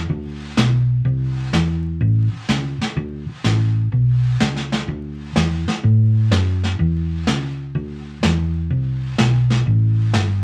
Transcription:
0.09 fingered electric bass D2, brush sweep, kick
0.57 fingered electric bass B1, snare, hi-hat pedal
1.05 fingered electric bass C2, brush sweep, kick
1.53 fingered electric bass E2, snare, hi-hat pedal
2.01 fingered electric bass A1, brush sweep, kick
2.33 muted fingered electric bass stroke
2.49 fingered electric bass C#2, snare, hi-hat pedal
2.81 muted fingered electric bass stroke, snare
2.96 fingered electric bass D2, brush sweep, kick
3.29 muted fingered electric bass stroke
3.44 fingered electric bass A1, snare, hi-hat pedal
3.92 fingered electric bass B1, brush sweep, kick
4.40 fingered electric bass C#2, snare, hi-hat pedal
4.56 snare
4.72 snare
4.88 fingered electric bass D2, brush sweep, kick
5.36 fingered electric bass E2, snare, hi-hat pedal
5.68 muted fingered electric bass stroke, snare
5.83 fingered electric bass A2, brush sweep, kick
6.31 fingered electric bass F#2, snare, hi-hat pedal
6.64 snare
6.79 fingered electric bass E2, brush sweep, kick
7.27 fingered electric bass C#2, snare, hi-hat pedal
7.75 fingered electric bass D2, brush sweep, kick
8.23 fingered electric bass E2, snare, hi-hat pedal
8.70 fingered electric bass C2, brush sweep, kick
9.18 fingered electric bass B1, snare, hi-hat pedal
9.50 snare
9.66 fingered electric bass A1, brush sweep, kick
10.14 fingered electric bass G1, snare, hi-hat pedal

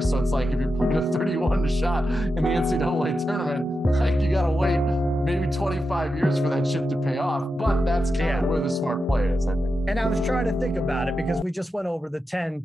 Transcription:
Already playing: tine electric piano E3 B3 F#4 G#4 D#5
0.05 808-style bass E1
0.79 808-style bass D#1, tine electric piano E3 B3 F#4 G#4 D#5
1.47 808-style bass E1
2.42 tine electric piano E3 B3 F#4 G#4 F#5
3.84 808-style bass C#2, tine electric piano C#3 C#4 F4 C5 D#5
4.60 tine electric piano C#3 C#4 F4 C5 F5
6.22 tine electric piano C#3 C#4 F4 C5 D#5, 808-style bass C#3
7.66 808-style bass F1, tine electric piano F3 C4 G4 G#4 E5
7.74 tine electric piano A4
8.41 tine electric piano F3 C4 G4 A4 D5
9.09 808-style bass F1
10.04 tine electric piano F3 C4 G4 A4 E5
10.80 tine electric piano G4 E5
11.00 tine electric piano G5
11.28 tine electric piano A4 F5

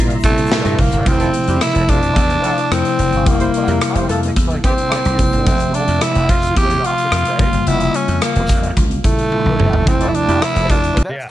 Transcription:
Already playing: slap bass A#2, tine electric piano C3 G3 A#3 E4, string machine E5 A#5 C6
0.10 closed hi-hat
0.23 tine electric piano A#2 C3 G3 E4, tenor saxophone A3, kick, closed hi-hat
0.38 closed hi-hat
0.52 snare
0.65 slap bass G2, closed hi-hat
0.79 slap bass F1, tenor saxophone A#3, kick, open hi-hat
0.92 slap bass G1, closed hi-hat
1.05 slap bass F1, tine electric piano C3 F3 A3 E4, tenor saxophone C4, kick, closed hi-hat
1.20 horn section F3 E4 A4, closed hi-hat
1.34 closed hi-hat
1.47 slap bass F2, horn section G3 E4 G4, closed hi-hat
1.61 tenor saxophone E4, cross-stick, closed hi-hat
1.75 slap bass F1, horn section F3 E4 A4, closed hi-hat
1.89 slap bass F2, horn section C3 A3 F4, tenor saxophone D4, kick, closed hi-hat
2.03 closed hi-hat
2.16 slap bass E2, kick, closed hi-hat
2.30 closed hi-hat
2.44 horn section F3 E4 A4, closed hi-hat
2.58 closed hi-hat
2.71 slap bass F2, tine electric piano C3 F3 A3 E4, tenor saxophone C4, cross-stick, closed hi-hat
2.85 closed hi-hat
2.99 slap bass F1, closed hi-hat
3.12 slap bass G1, closed hi-hat
3.25 slap bass F1, tine electric piano C3 G3 A#3 E4, tenor saxophone A#3, kick, closed hi-hat
3.40 horn section G3 E4 C5, closed hi-hat
3.54 closed hi-hat
3.67 slap bass F2, horn section G3 E4 A#4, closed hi-hat
3.81 cross-stick, closed hi-hat
3.95 slap bass F1, horn section G3 E4 C5, closed hi-hat
4.09 slap bass F2, horn section A3 F4 A4, closed hi-hat
4.23 closed hi-hat
4.36 slap bass E2, kick, closed hi-hat
4.50 closed hi-hat
4.64 horn section E3 C4 G4, tenor saxophone C4, kick, closed hi-hat
4.78 closed hi-hat
4.92 cross-stick, closed hi-hat
5.05 slap bass C2, closed hi-hat
5.18 slap bass F1, tine electric piano C3 G3 A#3 E4, kick, closed hi-hat
5.33 slap bass G1, closed hi-hat
5.46 slap bass F1, tine electric piano C3 F3 A3 E5, tenor saxophone C4, kick, closed hi-hat
5.60 closed hi-hat
5.74 tenor saxophone D4, closed hi-hat
5.88 slap bass F2, closed hi-hat
6.01 tenor saxophone E4, cross-stick, closed hi-hat
6.15 slap bass F1, closed hi-hat
6.29 slap bass F2, tenor saxophone F4, kick, closed hi-hat
6.43 closed hi-hat
6.56 slap bass E2, tenor saxophone G4, kick, closed hi-hat
6.70 closed hi-hat
6.84 tenor saxophone F4, closed hi-hat
6.98 closed hi-hat
7.12 slap bass F2, cross-stick, closed hi-hat
7.25 closed hi-hat
7.38 slap bass F1, tine electric piano C#3 G3 A#3 F4, tenor saxophone F4, kick, closed hi-hat
7.53 slap bass G1, closed hi-hat
7.67 slap bass F1, tenor saxophone E4, closed hi-hat
7.80 closed hi-hat
7.94 tenor saxophone C#4, closed hi-hat
8.08 slap bass F2, closed hi-hat
8.22 tenor saxophone A#3, cross-stick, closed hi-hat
8.36 slap bass F1, closed hi-hat
8.49 slap bass F2, kick, closed hi-hat
8.63 closed hi-hat
8.77 slap bass C#2, kick, closed hi-hat
8.91 closed hi-hat
9.04 tine electric piano A#2 C#3 G3 E4, tenor saxophone A3, kick, closed hi-hat
9.18 closed hi-hat
9.32 high tom
9.46 slap bass A#1
9.59 slap bass F1, mid tom
9.73 slap bass G1, floor tom
9.86 slap bass F1, tine electric piano C3 F3 A3 E4, tenor saxophone C4, kick, closed hi-hat
10.01 horn section F3 E4 A4, closed hi-hat
10.09 tenor saxophone E4
10.15 tenor saxophone D4, closed hi-hat
10.28 slap bass F2, horn section G3 E4 G4, closed hi-hat
10.42 tenor saxophone E4, cross-stick, closed hi-hat
10.56 slap bass F1, horn section F3 E4 A4, closed hi-hat
10.69 slap bass F2, horn section C3 A3 F4, tenor saxophone D4, kick, closed hi-hat
10.84 closed hi-hat
10.97 slap bass E2, kick, closed hi-hat

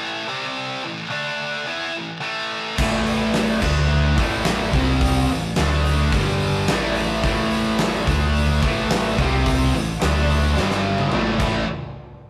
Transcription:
Already playing: distorted electric guitar A2 E3 A3
0.28 distorted electric guitar C3 G3 C4
0.83 distorted electric guitar A2 E3
1.10 distorted electric guitar D3 A3 D4
1.66 distorted electric guitar E3 B3 E4
1.93 distorted electric guitar A2 E3
2.20 distorted electric guitar A2 E3 A3
2.76 picked electric bass A1, distorted electric guitar A2 E3 A3, kick, crash
3.06 open hi-hat
3.34 snare, open hi-hat
3.61 picked electric bass D2, distorted electric guitar D3 A3 D4, kick, crash
4.16 picked electric bass A1, distorted electric guitar A2 E3 A3, kick, open hi-hat
4.45 snare, open hi-hat
4.73 picked electric bass C2, distorted electric guitar C3 G3 C4, kick, open hi-hat
5.01 kick, open hi-hat
5.28 picked electric bass A1, distorted electric guitar A2 E3, open hi-hat
5.56 picked electric bass D2, distorted electric guitar D3 A3 D4, snare, open hi-hat
5.72 snare
5.85 open hi-hat
6.12 picked electric bass G1, distorted electric guitar G2 D3 G3, kick, open hi-hat
6.40 open hi-hat
6.68 picked electric bass A1, distorted electric guitar A2 E3 A3, snare, open hi-hat
6.96 open hi-hat
7.23 picked electric bass A1, distorted electric guitar A2 E3 A3, kick, open hi-hat
7.51 open hi-hat
7.79 snare, open hi-hat
7.94 snare
8.06 picked electric bass D2, distorted electric guitar D3 A3 D4, kick, open hi-hat
8.35 open hi-hat
8.61 picked electric bass A1, distorted electric guitar A2 E3 A3, kick, open hi-hat
8.90 snare, open hi-hat
9.17 picked electric bass C2, distorted electric guitar C3 G3 C4, kick, open hi-hat
9.46 kick, open hi-hat
9.73 picked electric bass A1, distorted electric guitar A2 E3, open hi-hat
10.01 picked electric bass D2, distorted electric guitar D3 A3 D4, snare, open hi-hat
10.17 snare
10.29 open hi-hat
10.57 picked electric bass G1, distorted electric guitar G2 D3 G3, snare
10.71 snare
10.98 high tom
11.12 picked electric bass A1, distorted electric guitar A2 E3 A3, mid tom
11.39 picked electric bass A1, distorted electric guitar A2 E3 A3 C#4 E4, kick, crash

